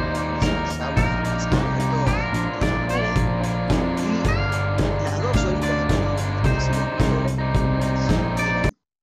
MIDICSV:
0, 0, Header, 1, 6, 480
1, 0, Start_track
1, 0, Key_signature, -2, "minor"
1, 0, Tempo, 548446
1, 1798, Time_signature, 4, 2, 24, 8
1, 7608, End_track
2, 0, Start_track
2, 0, Title_t, "Clean electric guitar"
2, 0, Program_c, 0, 27
2, 0, Note_on_c, 0, 72, 96
2, 369, Note_off_c, 0, 72, 0
2, 372, Note_on_c, 0, 70, 84
2, 812, Note_off_c, 0, 70, 0
2, 845, Note_on_c, 0, 70, 91
2, 1336, Note_off_c, 0, 70, 0
2, 1337, Note_on_c, 0, 67, 76
2, 1816, Note_on_c, 0, 70, 88
2, 1821, Note_off_c, 0, 67, 0
2, 2254, Note_off_c, 0, 70, 0
2, 2298, Note_on_c, 0, 74, 88
2, 2532, Note_off_c, 0, 74, 0
2, 2542, Note_on_c, 0, 74, 81
2, 3456, Note_off_c, 0, 74, 0
2, 3749, Note_on_c, 0, 77, 100
2, 4423, Note_off_c, 0, 77, 0
2, 4423, Note_on_c, 0, 75, 100
2, 4687, Note_off_c, 0, 75, 0
2, 4697, Note_on_c, 0, 77, 95
2, 4760, Note_off_c, 0, 77, 0
2, 4928, Note_on_c, 0, 74, 88
2, 5649, Note_off_c, 0, 74, 0
2, 5652, Note_on_c, 0, 72, 80
2, 7052, Note_off_c, 0, 72, 0
2, 7344, Note_on_c, 0, 74, 98
2, 7608, Note_off_c, 0, 74, 0
2, 7608, End_track
3, 0, Start_track
3, 0, Title_t, "Overdriven electric guitar"
3, 0, Program_c, 1, 29
3, 0, Note_on_c, 1, 51, 88
3, 5, Note_on_c, 1, 63, 77
3, 18, Note_on_c, 1, 58, 58
3, 32, Note_on_c, 1, 55, 58
3, 107, Note_off_c, 1, 51, 0
3, 118, Note_on_c, 1, 51, 73
3, 120, Note_off_c, 1, 55, 0
3, 130, Note_on_c, 1, 55, 72
3, 135, Note_off_c, 1, 63, 0
3, 136, Note_off_c, 1, 58, 0
3, 140, Note_on_c, 1, 58, 82
3, 146, Note_on_c, 1, 63, 82
3, 351, Note_off_c, 1, 51, 0
3, 361, Note_on_c, 1, 51, 97
3, 362, Note_off_c, 1, 55, 0
3, 373, Note_on_c, 1, 55, 83
3, 375, Note_off_c, 1, 58, 0
3, 375, Note_off_c, 1, 63, 0
3, 378, Note_on_c, 1, 58, 91
3, 385, Note_on_c, 1, 63, 100
3, 468, Note_off_c, 1, 63, 0
3, 479, Note_on_c, 1, 63, 71
3, 492, Note_off_c, 1, 58, 0
3, 496, Note_on_c, 1, 58, 63
3, 500, Note_off_c, 1, 55, 0
3, 511, Note_on_c, 1, 55, 56
3, 593, Note_off_c, 1, 51, 0
3, 600, Note_off_c, 1, 55, 0
3, 605, Note_off_c, 1, 58, 0
3, 605, Note_off_c, 1, 63, 0
3, 708, Note_on_c, 1, 63, 66
3, 722, Note_on_c, 1, 58, 61
3, 734, Note_on_c, 1, 55, 57
3, 1064, Note_on_c, 1, 51, 73
3, 1068, Note_off_c, 1, 55, 0
3, 1079, Note_on_c, 1, 55, 79
3, 1081, Note_off_c, 1, 58, 0
3, 1081, Note_off_c, 1, 63, 0
3, 1085, Note_on_c, 1, 58, 78
3, 1091, Note_on_c, 1, 63, 83
3, 1300, Note_off_c, 1, 51, 0
3, 1311, Note_off_c, 1, 55, 0
3, 1311, Note_on_c, 1, 51, 84
3, 1321, Note_on_c, 1, 55, 95
3, 1327, Note_off_c, 1, 58, 0
3, 1331, Note_off_c, 1, 63, 0
3, 1331, Note_on_c, 1, 58, 96
3, 1342, Note_on_c, 1, 63, 98
3, 1419, Note_off_c, 1, 63, 0
3, 1430, Note_on_c, 1, 63, 66
3, 1440, Note_off_c, 1, 58, 0
3, 1444, Note_off_c, 1, 55, 0
3, 1444, Note_on_c, 1, 58, 58
3, 1454, Note_on_c, 1, 55, 57
3, 1539, Note_off_c, 1, 51, 0
3, 1550, Note_off_c, 1, 55, 0
3, 1550, Note_on_c, 1, 51, 76
3, 1560, Note_on_c, 1, 55, 68
3, 1566, Note_off_c, 1, 63, 0
3, 1567, Note_off_c, 1, 58, 0
3, 1570, Note_on_c, 1, 58, 78
3, 1576, Note_on_c, 1, 63, 85
3, 1660, Note_off_c, 1, 63, 0
3, 1671, Note_on_c, 1, 63, 69
3, 1681, Note_off_c, 1, 58, 0
3, 1685, Note_on_c, 1, 58, 64
3, 1688, Note_off_c, 1, 55, 0
3, 1698, Note_on_c, 1, 55, 56
3, 1780, Note_off_c, 1, 51, 0
3, 1780, Note_off_c, 1, 63, 0
3, 1787, Note_on_c, 1, 46, 82
3, 1793, Note_on_c, 1, 50, 84
3, 1794, Note_off_c, 1, 55, 0
3, 1798, Note_on_c, 1, 53, 88
3, 1805, Note_off_c, 1, 58, 0
3, 1809, Note_on_c, 1, 58, 89
3, 1811, Note_on_c, 1, 62, 99
3, 1913, Note_off_c, 1, 62, 0
3, 1917, Note_on_c, 1, 62, 73
3, 1929, Note_off_c, 1, 58, 0
3, 1933, Note_on_c, 1, 58, 64
3, 1942, Note_off_c, 1, 53, 0
3, 1946, Note_on_c, 1, 53, 58
3, 2026, Note_off_c, 1, 50, 0
3, 2036, Note_on_c, 1, 50, 76
3, 2045, Note_off_c, 1, 53, 0
3, 2048, Note_on_c, 1, 53, 81
3, 2053, Note_off_c, 1, 58, 0
3, 2057, Note_on_c, 1, 58, 74
3, 2063, Note_off_c, 1, 62, 0
3, 2066, Note_on_c, 1, 62, 81
3, 2153, Note_off_c, 1, 46, 0
3, 2269, Note_on_c, 1, 46, 96
3, 2272, Note_off_c, 1, 50, 0
3, 2282, Note_on_c, 1, 50, 88
3, 2287, Note_off_c, 1, 53, 0
3, 2287, Note_off_c, 1, 58, 0
3, 2290, Note_on_c, 1, 53, 101
3, 2291, Note_on_c, 1, 58, 103
3, 2298, Note_off_c, 1, 62, 0
3, 2301, Note_on_c, 1, 62, 105
3, 2387, Note_off_c, 1, 62, 0
3, 2390, Note_on_c, 1, 62, 65
3, 2409, Note_off_c, 1, 58, 0
3, 2412, Note_on_c, 1, 58, 60
3, 2418, Note_off_c, 1, 53, 0
3, 2421, Note_on_c, 1, 53, 51
3, 2507, Note_off_c, 1, 50, 0
3, 2516, Note_off_c, 1, 53, 0
3, 2517, Note_off_c, 1, 58, 0
3, 2519, Note_off_c, 1, 62, 0
3, 2634, Note_off_c, 1, 46, 0
3, 2637, Note_on_c, 1, 62, 68
3, 2650, Note_on_c, 1, 58, 58
3, 2670, Note_on_c, 1, 53, 57
3, 2983, Note_on_c, 1, 50, 70
3, 2984, Note_off_c, 1, 53, 0
3, 2994, Note_off_c, 1, 58, 0
3, 2995, Note_on_c, 1, 53, 85
3, 3005, Note_on_c, 1, 58, 74
3, 3008, Note_off_c, 1, 62, 0
3, 3019, Note_on_c, 1, 62, 79
3, 3228, Note_off_c, 1, 50, 0
3, 3229, Note_on_c, 1, 46, 86
3, 3235, Note_off_c, 1, 53, 0
3, 3238, Note_on_c, 1, 50, 85
3, 3241, Note_off_c, 1, 58, 0
3, 3246, Note_on_c, 1, 53, 92
3, 3247, Note_off_c, 1, 62, 0
3, 3252, Note_on_c, 1, 58, 91
3, 3258, Note_on_c, 1, 62, 101
3, 3346, Note_off_c, 1, 62, 0
3, 3356, Note_on_c, 1, 62, 70
3, 3358, Note_off_c, 1, 58, 0
3, 3368, Note_on_c, 1, 58, 63
3, 3375, Note_off_c, 1, 53, 0
3, 3386, Note_on_c, 1, 53, 52
3, 3453, Note_off_c, 1, 50, 0
3, 3463, Note_on_c, 1, 50, 73
3, 3473, Note_off_c, 1, 53, 0
3, 3475, Note_off_c, 1, 58, 0
3, 3483, Note_on_c, 1, 53, 72
3, 3486, Note_on_c, 1, 58, 79
3, 3487, Note_off_c, 1, 62, 0
3, 3497, Note_on_c, 1, 62, 73
3, 3570, Note_off_c, 1, 62, 0
3, 3581, Note_on_c, 1, 62, 68
3, 3594, Note_off_c, 1, 46, 0
3, 3595, Note_off_c, 1, 58, 0
3, 3603, Note_off_c, 1, 53, 0
3, 3605, Note_on_c, 1, 58, 62
3, 3614, Note_on_c, 1, 53, 56
3, 3695, Note_off_c, 1, 50, 0
3, 3695, Note_off_c, 1, 62, 0
3, 3695, Note_on_c, 1, 43, 88
3, 3705, Note_on_c, 1, 50, 93
3, 3708, Note_off_c, 1, 58, 0
3, 3710, Note_off_c, 1, 53, 0
3, 3714, Note_on_c, 1, 55, 88
3, 3718, Note_on_c, 1, 58, 89
3, 3729, Note_on_c, 1, 62, 94
3, 3807, Note_off_c, 1, 62, 0
3, 3817, Note_on_c, 1, 62, 73
3, 3825, Note_off_c, 1, 58, 0
3, 3836, Note_on_c, 1, 58, 58
3, 3847, Note_off_c, 1, 55, 0
3, 3850, Note_on_c, 1, 55, 53
3, 3929, Note_off_c, 1, 50, 0
3, 3939, Note_on_c, 1, 50, 70
3, 3944, Note_off_c, 1, 55, 0
3, 3944, Note_off_c, 1, 58, 0
3, 3948, Note_on_c, 1, 55, 72
3, 3955, Note_off_c, 1, 62, 0
3, 3955, Note_on_c, 1, 58, 77
3, 3966, Note_on_c, 1, 62, 80
3, 4067, Note_off_c, 1, 43, 0
3, 4166, Note_off_c, 1, 50, 0
3, 4173, Note_on_c, 1, 43, 89
3, 4177, Note_on_c, 1, 50, 90
3, 4185, Note_off_c, 1, 58, 0
3, 4187, Note_off_c, 1, 55, 0
3, 4188, Note_off_c, 1, 62, 0
3, 4191, Note_on_c, 1, 55, 90
3, 4195, Note_on_c, 1, 58, 100
3, 4199, Note_on_c, 1, 62, 101
3, 4290, Note_off_c, 1, 62, 0
3, 4300, Note_on_c, 1, 62, 69
3, 4307, Note_off_c, 1, 58, 0
3, 4317, Note_on_c, 1, 58, 57
3, 4326, Note_off_c, 1, 55, 0
3, 4329, Note_on_c, 1, 55, 57
3, 4421, Note_off_c, 1, 50, 0
3, 4425, Note_off_c, 1, 58, 0
3, 4430, Note_off_c, 1, 55, 0
3, 4430, Note_off_c, 1, 62, 0
3, 4547, Note_off_c, 1, 43, 0
3, 4547, Note_on_c, 1, 62, 67
3, 4563, Note_on_c, 1, 58, 62
3, 4575, Note_on_c, 1, 55, 55
3, 4912, Note_on_c, 1, 50, 79
3, 4923, Note_off_c, 1, 55, 0
3, 4925, Note_off_c, 1, 58, 0
3, 4926, Note_on_c, 1, 55, 69
3, 4932, Note_off_c, 1, 62, 0
3, 4936, Note_on_c, 1, 58, 80
3, 4943, Note_on_c, 1, 62, 81
3, 5155, Note_off_c, 1, 50, 0
3, 5155, Note_on_c, 1, 43, 85
3, 5165, Note_on_c, 1, 50, 88
3, 5168, Note_off_c, 1, 55, 0
3, 5168, Note_off_c, 1, 58, 0
3, 5171, Note_off_c, 1, 62, 0
3, 5171, Note_on_c, 1, 55, 93
3, 5178, Note_on_c, 1, 58, 93
3, 5182, Note_on_c, 1, 62, 96
3, 5271, Note_off_c, 1, 62, 0
3, 5282, Note_on_c, 1, 62, 70
3, 5287, Note_off_c, 1, 58, 0
3, 5298, Note_on_c, 1, 58, 63
3, 5303, Note_off_c, 1, 55, 0
3, 5307, Note_on_c, 1, 55, 51
3, 5381, Note_off_c, 1, 50, 0
3, 5391, Note_on_c, 1, 50, 68
3, 5401, Note_off_c, 1, 55, 0
3, 5403, Note_off_c, 1, 58, 0
3, 5404, Note_on_c, 1, 55, 67
3, 5409, Note_off_c, 1, 62, 0
3, 5414, Note_on_c, 1, 58, 76
3, 5420, Note_on_c, 1, 62, 78
3, 5497, Note_off_c, 1, 62, 0
3, 5508, Note_on_c, 1, 62, 73
3, 5516, Note_off_c, 1, 58, 0
3, 5518, Note_off_c, 1, 43, 0
3, 5527, Note_on_c, 1, 58, 62
3, 5536, Note_off_c, 1, 55, 0
3, 5540, Note_on_c, 1, 55, 52
3, 5620, Note_off_c, 1, 62, 0
3, 5621, Note_off_c, 1, 50, 0
3, 5629, Note_off_c, 1, 58, 0
3, 5629, Note_on_c, 1, 48, 89
3, 5640, Note_off_c, 1, 55, 0
3, 5643, Note_on_c, 1, 55, 90
3, 5652, Note_on_c, 1, 60, 85
3, 5659, Note_on_c, 1, 63, 100
3, 5740, Note_off_c, 1, 63, 0
3, 5743, Note_on_c, 1, 63, 74
3, 5750, Note_off_c, 1, 60, 0
3, 5760, Note_on_c, 1, 60, 64
3, 5772, Note_off_c, 1, 55, 0
3, 5776, Note_on_c, 1, 55, 58
3, 5846, Note_off_c, 1, 48, 0
3, 5857, Note_on_c, 1, 48, 72
3, 5866, Note_off_c, 1, 55, 0
3, 5868, Note_off_c, 1, 60, 0
3, 5869, Note_on_c, 1, 55, 75
3, 5878, Note_on_c, 1, 60, 77
3, 5886, Note_off_c, 1, 63, 0
3, 5889, Note_on_c, 1, 63, 89
3, 6078, Note_off_c, 1, 48, 0
3, 6089, Note_on_c, 1, 48, 88
3, 6096, Note_off_c, 1, 60, 0
3, 6100, Note_off_c, 1, 55, 0
3, 6103, Note_on_c, 1, 55, 93
3, 6106, Note_on_c, 1, 60, 89
3, 6118, Note_off_c, 1, 63, 0
3, 6121, Note_on_c, 1, 63, 100
3, 6214, Note_off_c, 1, 63, 0
3, 6217, Note_on_c, 1, 63, 68
3, 6230, Note_off_c, 1, 60, 0
3, 6241, Note_on_c, 1, 60, 64
3, 6245, Note_off_c, 1, 55, 0
3, 6248, Note_on_c, 1, 55, 59
3, 6332, Note_off_c, 1, 48, 0
3, 6336, Note_off_c, 1, 60, 0
3, 6346, Note_off_c, 1, 55, 0
3, 6350, Note_off_c, 1, 63, 0
3, 6463, Note_on_c, 1, 63, 70
3, 6478, Note_on_c, 1, 60, 66
3, 6486, Note_on_c, 1, 55, 59
3, 6821, Note_off_c, 1, 55, 0
3, 6822, Note_on_c, 1, 48, 78
3, 6831, Note_on_c, 1, 55, 74
3, 6833, Note_off_c, 1, 60, 0
3, 6840, Note_off_c, 1, 63, 0
3, 6843, Note_on_c, 1, 60, 77
3, 6851, Note_on_c, 1, 63, 80
3, 7051, Note_off_c, 1, 48, 0
3, 7059, Note_off_c, 1, 55, 0
3, 7061, Note_on_c, 1, 48, 86
3, 7069, Note_on_c, 1, 55, 92
3, 7073, Note_off_c, 1, 60, 0
3, 7079, Note_off_c, 1, 63, 0
3, 7083, Note_on_c, 1, 60, 96
3, 7089, Note_on_c, 1, 63, 92
3, 7185, Note_off_c, 1, 63, 0
3, 7195, Note_on_c, 1, 63, 70
3, 7200, Note_off_c, 1, 60, 0
3, 7208, Note_off_c, 1, 55, 0
3, 7211, Note_on_c, 1, 60, 66
3, 7219, Note_on_c, 1, 55, 59
3, 7287, Note_off_c, 1, 48, 0
3, 7297, Note_on_c, 1, 48, 73
3, 7301, Note_off_c, 1, 55, 0
3, 7309, Note_off_c, 1, 60, 0
3, 7311, Note_on_c, 1, 55, 70
3, 7315, Note_off_c, 1, 63, 0
3, 7320, Note_on_c, 1, 60, 81
3, 7326, Note_on_c, 1, 63, 87
3, 7422, Note_off_c, 1, 63, 0
3, 7432, Note_on_c, 1, 63, 64
3, 7436, Note_off_c, 1, 60, 0
3, 7447, Note_on_c, 1, 60, 57
3, 7449, Note_off_c, 1, 55, 0
3, 7460, Note_on_c, 1, 55, 58
3, 7535, Note_off_c, 1, 48, 0
3, 7542, Note_off_c, 1, 63, 0
3, 7549, Note_off_c, 1, 60, 0
3, 7551, Note_off_c, 1, 55, 0
3, 7552, Note_on_c, 1, 51, 97
3, 7562, Note_on_c, 1, 55, 88
3, 7571, Note_on_c, 1, 58, 96
3, 7576, Note_on_c, 1, 63, 101
3, 7608, Note_off_c, 1, 51, 0
3, 7608, Note_off_c, 1, 55, 0
3, 7608, Note_off_c, 1, 58, 0
3, 7608, Note_off_c, 1, 63, 0
3, 7608, End_track
4, 0, Start_track
4, 0, Title_t, "Picked electric bass"
4, 0, Program_c, 2, 34
4, 0, Note_on_c, 2, 39, 91
4, 334, Note_off_c, 2, 39, 0
4, 365, Note_on_c, 2, 39, 85
4, 815, Note_off_c, 2, 39, 0
4, 847, Note_on_c, 2, 34, 92
4, 1296, Note_off_c, 2, 34, 0
4, 1332, Note_on_c, 2, 36, 79
4, 1807, Note_off_c, 2, 36, 0
4, 1807, Note_on_c, 2, 34, 90
4, 2029, Note_off_c, 2, 34, 0
4, 2038, Note_on_c, 2, 34, 77
4, 2152, Note_off_c, 2, 34, 0
4, 2284, Note_on_c, 2, 34, 81
4, 2734, Note_off_c, 2, 34, 0
4, 2768, Note_on_c, 2, 34, 93
4, 3216, Note_off_c, 2, 34, 0
4, 3240, Note_on_c, 2, 41, 77
4, 3692, Note_off_c, 2, 41, 0
4, 3720, Note_on_c, 2, 31, 88
4, 4173, Note_off_c, 2, 31, 0
4, 4194, Note_on_c, 2, 31, 82
4, 4650, Note_off_c, 2, 31, 0
4, 4676, Note_on_c, 2, 38, 90
4, 5131, Note_off_c, 2, 38, 0
4, 5159, Note_on_c, 2, 31, 77
4, 5636, Note_off_c, 2, 31, 0
4, 5636, Note_on_c, 2, 36, 93
4, 5858, Note_off_c, 2, 36, 0
4, 5863, Note_on_c, 2, 36, 77
4, 5984, Note_off_c, 2, 36, 0
4, 6123, Note_on_c, 2, 36, 84
4, 6575, Note_off_c, 2, 36, 0
4, 6603, Note_on_c, 2, 36, 99
4, 7055, Note_off_c, 2, 36, 0
4, 7085, Note_on_c, 2, 34, 83
4, 7536, Note_off_c, 2, 34, 0
4, 7558, Note_on_c, 2, 39, 90
4, 7608, Note_off_c, 2, 39, 0
4, 7608, End_track
5, 0, Start_track
5, 0, Title_t, "Muted overdriven electric guitar strokes"
5, 604, Note_on_c, 9, 29, 43
5, 691, Note_off_c, 9, 29, 0
5, 2517, Note_on_c, 9, 29, 48
5, 2605, Note_off_c, 9, 29, 0
5, 4431, Note_on_c, 9, 29, 42
5, 4519, Note_off_c, 9, 29, 0
5, 6342, Note_on_c, 9, 29, 46
5, 6430, Note_off_c, 9, 29, 0
5, 7608, End_track
6, 0, Start_track
6, 0, Title_t, "Drums"
6, 128, Note_on_c, 9, 42, 55
6, 216, Note_off_c, 9, 42, 0
6, 367, Note_on_c, 9, 36, 105
6, 372, Note_on_c, 9, 42, 79
6, 381, Note_on_c, 9, 38, 110
6, 455, Note_off_c, 9, 36, 0
6, 459, Note_off_c, 9, 42, 0
6, 469, Note_off_c, 9, 38, 0
6, 613, Note_on_c, 9, 42, 59
6, 701, Note_off_c, 9, 42, 0
6, 849, Note_on_c, 9, 36, 103
6, 852, Note_on_c, 9, 42, 78
6, 936, Note_off_c, 9, 36, 0
6, 939, Note_off_c, 9, 42, 0
6, 1091, Note_on_c, 9, 42, 60
6, 1179, Note_off_c, 9, 42, 0
6, 1329, Note_on_c, 9, 36, 98
6, 1332, Note_on_c, 9, 42, 76
6, 1342, Note_on_c, 9, 38, 99
6, 1416, Note_off_c, 9, 36, 0
6, 1420, Note_off_c, 9, 42, 0
6, 1429, Note_off_c, 9, 38, 0
6, 1573, Note_on_c, 9, 42, 70
6, 1661, Note_off_c, 9, 42, 0
6, 1810, Note_on_c, 9, 36, 92
6, 1814, Note_on_c, 9, 42, 78
6, 1897, Note_off_c, 9, 36, 0
6, 1902, Note_off_c, 9, 42, 0
6, 2049, Note_on_c, 9, 42, 60
6, 2137, Note_off_c, 9, 42, 0
6, 2288, Note_on_c, 9, 36, 106
6, 2296, Note_on_c, 9, 42, 84
6, 2305, Note_on_c, 9, 38, 111
6, 2376, Note_off_c, 9, 36, 0
6, 2383, Note_off_c, 9, 42, 0
6, 2393, Note_off_c, 9, 38, 0
6, 2532, Note_on_c, 9, 42, 61
6, 2619, Note_off_c, 9, 42, 0
6, 2763, Note_on_c, 9, 36, 106
6, 2764, Note_on_c, 9, 42, 78
6, 2851, Note_off_c, 9, 36, 0
6, 2852, Note_off_c, 9, 42, 0
6, 3006, Note_on_c, 9, 42, 58
6, 3094, Note_off_c, 9, 42, 0
6, 3237, Note_on_c, 9, 42, 69
6, 3238, Note_on_c, 9, 36, 100
6, 3247, Note_on_c, 9, 38, 103
6, 3324, Note_off_c, 9, 42, 0
6, 3325, Note_off_c, 9, 36, 0
6, 3334, Note_off_c, 9, 38, 0
6, 3476, Note_on_c, 9, 42, 63
6, 3564, Note_off_c, 9, 42, 0
6, 3716, Note_on_c, 9, 42, 72
6, 3718, Note_on_c, 9, 36, 99
6, 3804, Note_off_c, 9, 42, 0
6, 3805, Note_off_c, 9, 36, 0
6, 3957, Note_on_c, 9, 42, 52
6, 4044, Note_off_c, 9, 42, 0
6, 4185, Note_on_c, 9, 42, 74
6, 4194, Note_on_c, 9, 36, 109
6, 4195, Note_on_c, 9, 38, 107
6, 4273, Note_off_c, 9, 42, 0
6, 4281, Note_off_c, 9, 36, 0
6, 4282, Note_off_c, 9, 38, 0
6, 4435, Note_on_c, 9, 42, 56
6, 4522, Note_off_c, 9, 42, 0
6, 4668, Note_on_c, 9, 42, 78
6, 4675, Note_on_c, 9, 36, 107
6, 4756, Note_off_c, 9, 42, 0
6, 4762, Note_off_c, 9, 36, 0
6, 4915, Note_on_c, 9, 42, 59
6, 5002, Note_off_c, 9, 42, 0
6, 5157, Note_on_c, 9, 42, 76
6, 5158, Note_on_c, 9, 36, 103
6, 5167, Note_on_c, 9, 38, 97
6, 5245, Note_off_c, 9, 42, 0
6, 5246, Note_off_c, 9, 36, 0
6, 5254, Note_off_c, 9, 38, 0
6, 5404, Note_on_c, 9, 42, 67
6, 5492, Note_off_c, 9, 42, 0
6, 5638, Note_on_c, 9, 36, 98
6, 5640, Note_on_c, 9, 42, 77
6, 5726, Note_off_c, 9, 36, 0
6, 5728, Note_off_c, 9, 42, 0
6, 5888, Note_on_c, 9, 42, 66
6, 5975, Note_off_c, 9, 42, 0
6, 6124, Note_on_c, 9, 36, 105
6, 6130, Note_on_c, 9, 42, 85
6, 6140, Note_on_c, 9, 38, 101
6, 6211, Note_off_c, 9, 36, 0
6, 6217, Note_off_c, 9, 42, 0
6, 6227, Note_off_c, 9, 38, 0
6, 6368, Note_on_c, 9, 42, 58
6, 6456, Note_off_c, 9, 42, 0
6, 6604, Note_on_c, 9, 36, 109
6, 6611, Note_on_c, 9, 42, 83
6, 6692, Note_off_c, 9, 36, 0
6, 6699, Note_off_c, 9, 42, 0
6, 6838, Note_on_c, 9, 42, 63
6, 6926, Note_off_c, 9, 42, 0
6, 7082, Note_on_c, 9, 36, 103
6, 7086, Note_on_c, 9, 42, 76
6, 7096, Note_on_c, 9, 38, 104
6, 7169, Note_off_c, 9, 36, 0
6, 7174, Note_off_c, 9, 42, 0
6, 7184, Note_off_c, 9, 38, 0
6, 7325, Note_on_c, 9, 42, 64
6, 7413, Note_off_c, 9, 42, 0
6, 7559, Note_on_c, 9, 42, 77
6, 7562, Note_on_c, 9, 36, 99
6, 7608, Note_off_c, 9, 36, 0
6, 7608, Note_off_c, 9, 42, 0
6, 7608, End_track
0, 0, End_of_file